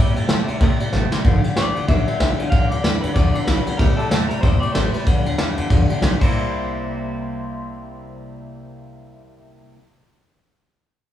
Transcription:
Already playing: upright bass G2, clean electric guitar C3 G3, steel-string acoustic guitar C3 G3
0.00 steel-string acoustic guitar A#3 E4 G4
0.16 upright bass G2, clean electric guitar C3 G3, steel-string acoustic guitar A#3 E4 G4, ride
0.29 upright bass A2, clean electric guitar C3 A3, steel-string acoustic guitar G3 A#3 E4 G4, snare, ride
0.48 upright bass A#2, clean electric guitar C3 G3, steel-string acoustic guitar A#3 E4 G4, ride
0.60 upright bass A2, clean electric guitar C3 G3, steel-string acoustic guitar C3 G3 A#3 E4 G4, kick, ride
0.80 clean electric guitar C3 G3, steel-string acoustic guitar A#3 E4 G4, muted upright bass stroke, ride
0.92 upright bass A1, clean electric guitar C3 A3, steel-string acoustic guitar G3 A#3 E4 G4, snare
1.12 clean electric guitar C3 G3, steel-string acoustic guitar A#3 E4 G4, snare
1.24 upright bass G1, clean electric guitar G2 D3, steel-string acoustic guitar G2 D3 F3 B3 F4 G4, kick, ride
1.43 clean electric guitar G2 D3, steel-string acoustic guitar F3 B3 F4 G4, muted upright bass stroke, ride
1.56 upright bass B1, clean electric guitar G2 E3 D5, steel-string acoustic guitar F3 B3 F4, snare, ride
1.60 steel-string acoustic guitar G4
1.75 upright bass F1, clean electric guitar G2 D3, steel-string acoustic guitar B3 F4 G4, ride
1.79 steel-string acoustic guitar F3
1.88 upright bass B1, clean electric guitar G2 D3 E5, steel-string acoustic guitar G2 D3 F3 B3 F4 G4, kick, ride
2.07 clean electric guitar G2 D3, steel-string acoustic guitar F3 B3 F4 G4, muted upright bass stroke, ride
2.19 upright bass B1, clean electric guitar G2 E3, steel-string acoustic guitar F3 B3 F4 G4, snare, ride
2.38 clean electric guitar G2 D3, steel-string acoustic guitar F3 B3 F4 G4, muted upright bass stroke, ride
2.50 upright bass D2, clean electric guitar G2 D3 F5, steel-string acoustic guitar G2 D3 F3 B3 F4 G4, kick, ride
2.69 upright bass D2, clean electric guitar G2 D3 D5, steel-string acoustic guitar F4 G4, ride
2.73 steel-string acoustic guitar F3 B3
2.83 upright bass E2, clean electric guitar G2 E3, steel-string acoustic guitar F3 B3 F4 G4, snare, ride
3.01 upright bass F2, clean electric guitar G2 D3 B4, steel-string acoustic guitar F3 B3 F4 G4, ride
3.14 upright bass E2, clean electric guitar G2 D3 D5, steel-string acoustic guitar G2 D3 F3 B3 F4 G4, kick, ride
3.33 clean electric guitar G2 D3 D5, steel-string acoustic guitar B3 F4 G4, muted upright bass stroke, ride
3.38 steel-string acoustic guitar F3
3.45 upright bass B1, clean electric guitar G2 E3 B4, steel-string acoustic guitar F3 B3 F4, snare, ride
3.50 steel-string acoustic guitar G4
3.65 clean electric guitar G2 D3, steel-string acoustic guitar F3 B3 F4 G4, muted upright bass stroke, ride
3.77 upright bass C2, clean electric guitar C3 G3 A#4, steel-string acoustic guitar C3 G3 A#3 E4, kick, ride
3.81 steel-string acoustic guitar G4
3.97 clean electric guitar C3 G3 A4, steel-string acoustic guitar E4 G4, ride
4.02 steel-string acoustic guitar A#3
4.09 upright bass E2, clean electric guitar C3 A3 A4, steel-string acoustic guitar G3 A#3 E4, snare, ride
4.14 steel-string acoustic guitar G4
4.29 upright bass A#1, clean electric guitar C3 G3 A#4, steel-string acoustic guitar E4 G4, ride
4.33 steel-string acoustic guitar A#3
4.41 upright bass E2, clean electric guitar C3 G3 C5, steel-string acoustic guitar C3 G3 A#3 E4 G4, kick, ride
4.60 clean electric guitar C3 G3 D5, steel-string acoustic guitar E4 G4, muted upright bass stroke, ride
4.65 steel-string acoustic guitar A#3
4.72 upright bass A1, clean electric guitar C3 A3 C5, steel-string acoustic guitar G3 A#3, snare, ride
4.77 steel-string acoustic guitar E4 G4
4.92 clean electric guitar C3 G3 B4, steel-string acoustic guitar E4 G4, muted upright bass stroke, ride
4.97 steel-string acoustic guitar A#3
5.06 upright bass G1, clean electric guitar G2 D3, steel-string acoustic guitar G2 D3 F3 B3 F4 G4, kick, ride
5.25 upright bass D2, clean electric guitar G2 D3, steel-string acoustic guitar F3 B3 F4 G4, ride
5.38 clean electric guitar G2 E3, steel-string acoustic guitar F3 B3 F4 G4, snare, ride
5.57 upright bass F2, clean electric guitar G2 D3, steel-string acoustic guitar F3 B3 F4 G4, ride
5.70 upright bass E2, steel-string acoustic guitar G2 D3 F3 B3 F4 G4, clean electric guitar G2 D3, kick, ride
5.89 clean electric guitar G2 D3, steel-string acoustic guitar F3 B3 F4 G4, ride
6.01 upright bass B1, clean electric guitar G2 E3, steel-string acoustic guitar F3 B3 F4 G4, snare, ride
6.19 steel-string acoustic guitar C3 G3 A#3, clean electric guitar C3 G3 A#3 C5, kick, crash
6.24 steel-string acoustic guitar E4 G4, clean electric guitar E4

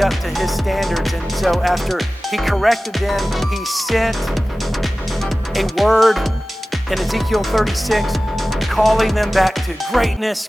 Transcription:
Already playing: wobble bass F#1
0.02 closed hi-hat
0.12 wobble bass G1, kick, clap, closed hi-hat
0.35 wobble bass E1, synth bell A5, open hi-hat
0.59 wobble bass E1, kick, closed hi-hat
0.83 open hi-hat
0.96 wobble bass E1, closed hi-hat
1.06 kick, clap, closed hi-hat
1.20 wobble bass E1
1.30 open hi-hat
1.44 horn section G3 B3 E4 G4, closed hi-hat
1.53 wobble bass E1, kick, closed hi-hat
1.67 wobble bass E1, closed hi-hat
1.77 open hi-hat
1.91 closed hi-hat
2.01 kick, clap, closed hi-hat
2.24 synth bell G5, open hi-hat
2.38 wobble bass F#1, synth bell G5
2.48 kick, closed hi-hat
2.71 open hi-hat
2.85 closed hi-hat
2.95 kick, clap, closed hi-hat
3.09 wobble bass E1, synth bell B5
3.19 wobble bass E1, synth bell B5, open hi-hat
3.32 horn section F#3 B3 E4 F#4, closed hi-hat
3.42 synth bell D6, kick, closed hi-hat
3.56 closed hi-hat
3.66 open hi-hat
3.80 closed hi-hat
3.90 wobble bass E1, kick, clap, closed hi-hat
4.13 open hi-hat
4.27 wobble bass E1
4.37 wobble bass E1, kick, closed hi-hat
4.60 open hi-hat
4.74 wobble bass E1, closed hi-hat
4.84 kick, clap, closed hi-hat
4.98 wobble bass E1
5.08 open hi-hat
5.21 horn section G3 B3 E4 G4, closed hi-hat
5.31 wobble bass E1, kick, closed hi-hat
5.45 wobble bass E1, closed hi-hat
5.55 open hi-hat
5.69 closed hi-hat
5.79 kick, clap, closed hi-hat
6.02 synth bell G5, open hi-hat
6.16 wobble bass F#1, synth bell G5
6.26 kick, closed hi-hat
6.49 open hi-hat
6.63 closed hi-hat
6.73 kick, clap, closed hi-hat
6.87 wobble bass E1
6.97 wobble bass E1, open hi-hat
7.10 horn section F#3 B3 E4 F#4, synth bell B5, closed hi-hat
7.20 wobble bass E1, synth bell B5, kick, closed hi-hat
7.34 closed hi-hat
7.44 wobble bass F#1, open hi-hat
7.58 closed hi-hat
7.68 wobble bass G1, kick, clap, closed hi-hat
7.91 wobble bass E1, synth bell A5, open hi-hat
8.15 wobble bass E1, kick, closed hi-hat
8.38 open hi-hat
8.52 wobble bass E1, closed hi-hat
8.62 kick, clap, closed hi-hat
8.76 wobble bass E1
8.86 open hi-hat
8.99 horn section G3 B3 E4 G4, closed hi-hat
9.09 wobble bass E1, kick, closed hi-hat
9.23 wobble bass E1, closed hi-hat
9.33 open hi-hat
9.47 closed hi-hat
9.57 kick, clap, closed hi-hat
9.80 synth bell G5, open hi-hat
9.94 wobble bass F#1, synth bell G5
10.04 kick, closed hi-hat, noise sweep

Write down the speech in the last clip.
up to his standards. And so, after he corrected them, he sent a word in Ezekiel 36 calling them back to greatness,